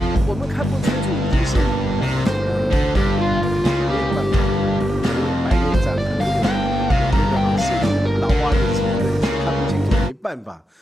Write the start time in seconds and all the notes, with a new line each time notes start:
Already playing: F2 F3
0.15 G1 G2, kick, open hi-hat
0.41 snare
0.62 G1 G2, open hi-hat
0.84 G1 G2, snare, open hi-hat
1.32 C2 C3, kick, open hi-hat
1.46 snare
1.53 G1 G2 A#3, kick, open hi-hat
1.57 D4 G4 A#4
2.01 C2 C3, open hi-hat
2.23 G1 G2, snare, open hi-hat
2.27 C5
2.71 D2 D3, kick, open hi-hat
2.95 G1 G2 G4, kick, open hi-hat
3.21 F4
3.42 G1 G2 A#3 G4 A#4 D5, open hi-hat
3.64 C#2 C#3, snare, open hi-hat
3.90 G4
4.11 G1 G2, open hi-hat
4.32 G1 G2 A#3 D4 G4 A#4, kick, open hi-hat
4.80 G1 G2, open hi-hat
5.03 F1 F2, snare, open hi-hat
5.50 F2 F3, kick, open hi-hat
5.73 G1 G2 C5, kick, open hi-hat
5.98 D5, snare
6.20 G1 G2 A#3 D4 G4 A#4 F5, open hi-hat
6.42 G1 G2 G5, snare, open hi-hat
6.90 C2 C3, kick, open hi-hat
6.94 F5
7.11 G1 G2 A#3 D4 G4 A4 A#5, kick, open hi-hat
7.37 G5
7.58 C2 C3 F5, open hi-hat
7.82 G1 G2 D5, snare, open hi-hat
8.05 A#4
8.29 D2 D3, kick, open hi-hat
8.51 G1 G2, kick, open hi-hat
8.78 snare
8.99 G1 G2 A#3 G4 A#4 D5, open hi-hat
9.21 C#2 C#3, snare, open hi-hat
9.69 G1 G2, open hi-hat
9.91 G1 G2 A#3 D4 G4 A#4, kick, open hi-hat